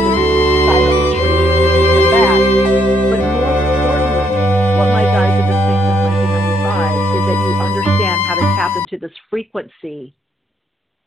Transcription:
Already playing: cello C2, viola E4, violin A4 B5
0.14 cello D2, viola F#4, violin A4 C6
0.69 violin B4
0.92 violin D6
1.15 cello E2, viola G4, violin C6
1.19 violin C5
2.15 cello C2
2.66 violin E5
3.20 cello D2, viola D4, violin C5 F#5
4.36 cello G2, viola D4, violin B4 F#5
5.51 viola D4, violin B4 G5
6.10 violin A5
6.71 violin B5
7.84 cello G2, viola D4, violin C6
8.39 cello G2, viola D4, violin B5

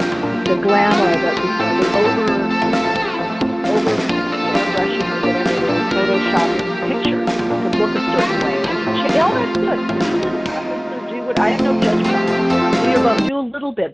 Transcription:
Already playing: synth keys A#3 D4 F4
0.00 analog synth bass A#1, synth pluck F5, snare
0.12 synth pluck F4, mid tom
0.23 analog synth bass A#2, synth pluck D4
0.34 synth pluck A#3
0.46 analog synth bass A1, synth pluck F3, synth keys A3 C4 F4, lead electric guitar F4, kick
0.57 analog synth bass A1, synth pluck A3
0.68 synth pluck C4, lead electric guitar A4
0.80 analog synth bass A1, synth pluck F4
0.91 lead electric guitar G4, synth pluck F5, snare
1.03 analog synth bass A1, synth pluck F4
1.14 analog synth bass A1, synth pluck C4, kick
1.25 synth pluck A3
1.37 analog synth bass A1, synth pluck F3, lead electric guitar F4, kick
1.48 synth pluck A3
1.59 analog synth bass A2, synth keys A3 C4 F4, synth pluck C4, lead electric guitar A4
1.71 synth pluck F4
1.82 analog synth bass A1, synth pluck F5, snare
1.93 synth pluck F4, mid tom
2.05 analog synth bass A2, synth pluck C4, lead electric guitar A4
2.16 synth pluck A3
2.28 analog synth bass A1, synth pluck F3, synth keys A3 C4 F4, lead electric guitar A4, kick
2.39 analog synth bass A1, synth pluck A3
2.50 synth pluck C4, lead electric guitar A4
2.62 analog synth bass A1, synth pluck F4, mid tom
2.73 synth pluck F5, snare
2.84 analog synth bass A1, synth pluck F4
2.96 analog synth bass A1, synth pluck C4, kick
3.07 synth pluck A3
3.19 analog synth bass A1, synth pluck F3
3.30 synth pluck A3
3.41 analog synth bass A2, synth keys A3 C4 F4, synth pluck C4, kick
3.53 synth pluck F4
3.64 analog synth bass A1, synth pluck F5, snare
3.75 synth pluck F4, snare
3.87 analog synth bass A2, synth pluck C4, snare
3.98 synth pluck A3, snare
4.09 analog synth bass A#1, synth pluck F3, synth keys A#3 D4 F4, lead electric guitar F4, kick
4.21 analog synth bass A#1, synth pluck A#3
4.32 synth pluck D4, lead electric guitar A4
4.43 analog synth bass A#1, synth pluck F4
4.48 lead electric guitar A4
4.55 lead electric guitar G4, synth pluck F5, snare
4.66 analog synth bass A#1, synth pluck F4
4.77 analog synth bass A#1, synth pluck D4, kick
4.89 synth pluck A#3
5.00 analog synth bass A#1, synth pluck F3, lead electric guitar F4, kick
5.12 synth pluck A#3
5.23 analog synth bass A#2, synth keys A#3 D4 F4, synth pluck D4, lead electric guitar G4
5.35 synth pluck F4
5.46 analog synth bass A#1, synth pluck F5, snare
5.57 synth pluck F4, mid tom
5.68 analog synth bass A#2, synth pluck D4, lead electric guitar A4
5.80 synth pluck A#3
5.91 analog synth bass A#1, synth pluck F3, synth keys A#3 D4 F4, lead electric guitar A#4, kick
6.02 analog synth bass A#1, synth pluck A#3
6.14 synth pluck D4, lead electric guitar G4
6.25 analog synth bass A#1, synth pluck F4
6.37 synth pluck F5, snare
6.48 analog synth bass A#1, synth pluck F4
6.59 analog synth bass A#1, synth pluck D4, kick
6.71 synth pluck A#3
6.82 analog synth bass A#1, synth pluck F3
6.93 synth pluck A#3
7.05 analog synth bass A#2, synth keys A#3 D4 F4, synth pluck D4, kick
7.16 synth pluck F4
7.27 analog synth bass A#1, synth pluck F5, snare
7.39 synth pluck F4, mid tom
7.50 analog synth bass A#2, synth pluck D4
7.62 synth pluck A#3
7.73 analog synth bass A1, synth pluck F3, synth keys A3 C4 F4, lead electric guitar F4, kick
7.84 analog synth bass A1, synth pluck A3
7.96 synth pluck C4, lead electric guitar A4
8.07 analog synth bass A1, synth pluck F4
8.18 lead electric guitar G4, synth pluck F5, snare
8.30 analog synth bass A1, synth pluck F4
8.41 analog synth bass A1, synth pluck C4, kick
8.53 synth pluck A3
8.64 analog synth bass A1, synth pluck F3, lead electric guitar F4, kick
8.75 synth pluck A3
8.87 analog synth bass A2, synth keys A3 C4 F4, synth pluck C4
8.98 synth pluck F4
9.09 analog synth bass A1, synth pluck F5, snare
9.21 synth pluck F4, mid tom
9.32 analog synth bass A2, synth pluck C4
9.43 synth pluck A3
9.55 analog synth bass A1, synth pluck F3, synth keys A3 C4 F4, kick
9.66 analog synth bass A1, synth pluck A3
9.78 synth pluck C4
9.89 analog synth bass A1, synth pluck F4, mid tom
10.00 synth pluck F5, snare
10.08 analog synth bass A1, lead electric guitar D#4, synth pluck F4
10.23 analog synth bass A1, synth pluck C4, kick
10.34 synth pluck A3
10.46 kick, crash
11.36 analog synth bass F1, analog synth pad F3 A3 C4, synth pluck F3, synth keys A3 C4 F4, kick, crash
11.48 analog synth bass F1, synth pluck A3
11.59 synth keys A3 C4 F4, synth pluck C4, kick, closed hi-hat
11.71 analog synth bass F1, synth pluck F4
11.82 synth pluck F5, snare, closed hi-hat
11.93 analog synth bass F1, synth pluck F4
12.04 analog synth bass F1, synth pluck C4, lead electric guitar G4, closed hi-hat
12.16 synth pluck A3
12.28 analog synth bass F1, synth pluck F3, closed hi-hat
12.39 synth pluck A3
12.50 analog synth bass F2, synth pluck C4, lead electric guitar A4, closed hi-hat
12.62 synth pluck F4
12.73 analog synth bass F1, synth pluck F5, snare, closed hi-hat
12.84 synth pluck F4, mid tom
12.96 analog synth bass F2, synth pluck C4, closed hi-hat
13.07 synth pluck A3
13.18 analog synth bass C2, synth pluck D#3, analog synth pad D#3 G3 C4, synth keys G3 C4 D#4, lead electric guitar C5, kick, closed hi-hat

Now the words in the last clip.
the glamour, the, the you know, the over over airbrushing or whatever it is, photoshopping pictures to look a certain way and to change. All oh, that's good. Do a little plastic surgery. What I have no judgment on that. Do your boat. Do a little bit.